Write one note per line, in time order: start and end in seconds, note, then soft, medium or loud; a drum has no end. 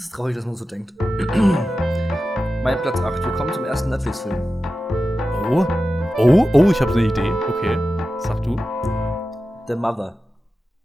0.98 1.47 A1 medium
0.98 1.31 A4 medium
0.98 darbuka dum medium
1.29 1.46 A3 medium
1.29 1.47 C4 medium
1.29 1.47 E4 medium
1.29 1.47 A4 medium
1.29 1.37 B4 medium
1.29 darbuka tek medium
1.35 1.43 C5 medium
1.42 1.54 B4 medium
1.52 1.71 A3 medium
1.52 1.71 C4 soft
1.52 1.71 E4 medium
1.52 1.71 A4 medium
1.52 1.58 C5 medium
1.52 darbuka tek medium
1.56 1.63 D5 medium
1.61 1.69 C5 medium
1.68 1.79 B4 medium
1.78 2.13 E2 medium
1.78 2.13 C5 medium
1.78 darbuka tek medium
1.95 darbuka tek soft
2.10 2.29 A3 medium
2.10 2.29 C4 soft
2.10 2.29 E4 soft
2.10 2.29 A4 medium
2.10 2.37 D5 medium
2.10 darbuka tek medium
2.23 darbuka tek soft
2.35 2.71 A1 loud
2.35 2.66 C5 medium
2.35 darbuka tek medium
2.67 2.86 A3 medium
2.67 2.87 C4 medium
2.67 2.87 E4 medium
2.67 2.92 B4 medium
2.67 darbuka tek medium
2.71 2.88 A4 medium
2.81 darbuka tek soft
2.94 3.42 F1 medium
2.94 4.01 A4 medium
2.94 darbuka dum medium
3.24 3.41 A3 medium
3.24 3.41 C4 medium
3.24 3.41 F4 medium
3.24 3.42 A4 medium
3.24 darbuka tek medium
3.48 3.66 A3 medium
3.48 3.66 C4 soft
3.48 3.67 F4 medium
3.48 3.67 A4 medium
3.48 darbuka tek medium
3.73 4.08 C2 medium
3.73 darbuka tek medium
3.90 darbuka tek soft
4.06 4.24 A3 medium
4.06 4.24 C4 medium
4.06 4.25 F4 medium
4.06 4.25 A4 medium
4.06 darbuka tek medium
4.18 darbuka tek soft
4.30 4.66 F1 medium
4.30 darbuka tek medium
4.63 4.81 A3 medium
4.63 4.81 C4 medium
4.63 4.82 F4 medium
4.63 4.82 A4 medium
4.63 darbuka tek medium
4.78 darbuka tek soft
4.90 5.37 A1 medium
4.90 5.20 A4 medium
4.90 darbuka dum medium
5.17 5.35 A3 medium
5.17 5.36 C4 medium
5.17 5.36 E4 medium
5.17 5.36 A4 medium
5.17 5.44 B4 medium
5.17 darbuka tek medium
5.43 5.61 A3 medium
5.43 5.61 C4 soft
5.43 5.62 E4 medium
5.43 5.61 A4 medium
5.43 5.58 C5 medium
5.43 darbuka tek medium
5.57 5.68 B4 medium
5.68 6.04 E2 medium
5.68 6.03 B4 medium
5.68 darbuka tek medium
5.86 darbuka tek soft
5.98 6.18 A3 medium
5.98 6.18 C4 soft
5.98 6.18 E4 soft
5.98 6.19 A4 medium
5.98 6.14 C5 medium
6.14 6.29 D5 medium
6.14 darbuka tek soft
6.27 6.62 A1 medium
6.27 6.60 C5 medium
6.27 darbuka tek medium
6.57 6.77 A3 medium
6.57 6.77 C4 medium
6.57 6.77 E4 medium
6.57 6.77 A4 medium
6.57 6.85 B4 medium
6.62 darbuka tek medium
6.75 darbuka tek soft
6.84 7.34 A1 medium
6.84 8.56 A4 medium
6.88 darbuka dum medium
7.02 darbuka tek soft
7.15 7.32 A3 medium
7.15 7.33 C4 medium
7.15 7.33 E4 medium
7.15 7.33 A4 medium
7.15 darbuka tek medium
7.30 darbuka tek soft
7.40 7.58 A3 soft
7.40 7.58 C4 medium
7.40 7.58 E4 medium
7.40 7.59 A4 medium
7.40 darbuka tek medium
7.55 darbuka tek soft
7.66 8.01 E2 medium
7.66 darbuka tek medium
7.83 darbuka tek soft
7.97 8.16 A3 medium
7.97 8.16 C4 medium
7.97 8.17 E4 medium
7.97 8.17 A4 medium
7.97 darbuka tek medium
8.12 darbuka tek soft
8.24 8.60 A1 medium
8.24 darbuka tek medium
8.24 darbuka dum medium
8.42 darbuka tek soft
8.57 8.75 A3 medium
8.57 8.75 C4 medium
8.57 8.75 E4 medium
8.57 8.76 A4 medium
8.57 darbuka tek medium
8.83 9.11 A1 medium
8.83 9.11 A3 medium
8.83 9.11 C4 soft
8.83 9.11 E4 medium
8.83 9.11 A4 medium
8.83 9.11 C5 medium
8.83 darbuka dum medium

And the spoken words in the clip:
ist traurig, dass man so denkt. mein Platz 8. Willkommen zum ersten Netflix-Film. Oh? Oh, oh, ich habe eine Idee. Okay. Sag du. The Mother.